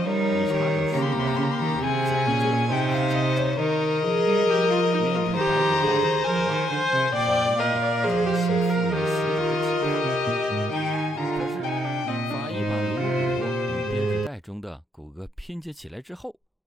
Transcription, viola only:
X:1
M:4/4
L:1/16
Q:1/4=67
K:Ebmix
V:1 name="Viola"
E2 G2 B,4 C2 D2 E4 | E2 A2 G F E F G2 A2 B2 c2 | =d2 B2 A G A B G2 F2 G4 | E2 F2 E =D C D E2 F2 G2 A2 |]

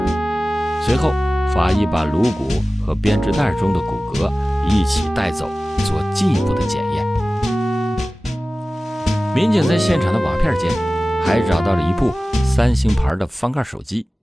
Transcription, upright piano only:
X:1
M:4/4
L:1/8
Q:"Swing" 1/4=73
K:D#phr
V:1 name="Upright piano"
z6 z [G,A,CEG] | z6 z [B,CDFG] | z6 z [F,=CEF=A]- | [F,=CEF=A]2 z [=G,=A,CD^E] z4 |]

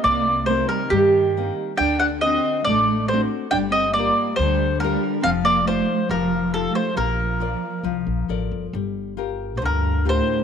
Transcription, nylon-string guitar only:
X:1
M:2/4
L:1/8
Q:1/4=69
K:Bb
V:1 name="Nylon-string guitar"
C, [B,CE] G, [B,CE] | D, [CD^F] A, [CDF] | G, [FGB] D, [FGB] | F, [EFc] F, [EFA] |
B, [FBd] F, [ABd] | [K:Gm] G, [FGB] D, [FGB] |]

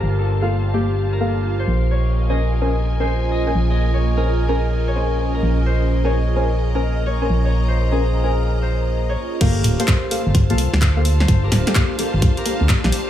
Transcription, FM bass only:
X:1
M:4/4
L:1/16
Q:"Swing 16ths" 1/4=128
K:Gm
V:1 name="FM bass" clef=bass
G,,,12- G,,,2 B,,,2- | B,,,12- B,,,2 B,,,2- | B,,,12- B,,,2 B,,,2- | B,,,12- B,,,2 B,,,2- |
B,,,12- B,,,2 z2 | G,,,2 D,,, z4 G,,,2 C,,2 D,,4- D,, | G,,,2 D,,, z4 G,,, z3 D,, z B,,, z2 |]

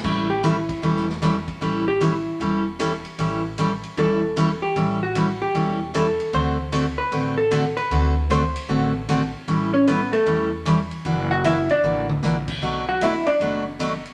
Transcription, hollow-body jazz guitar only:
X:1
M:4/4
L:1/8
Q:"Swing" 1/4=153
K:Amix
V:1 name="Hollow-body jazz guitar"
z G E2 z4 | z G E2 z4 | z4 A3 G- | G F2 G3 A2 |
=c3 B2 A2 B- | B2 =c3 z3 | z [Cc] [B,B] [A,A]2 z3 | z [Ff] [Ee] [Dd]2 z3 |
z [Ff] [Ee] [Dd]2 z3 |]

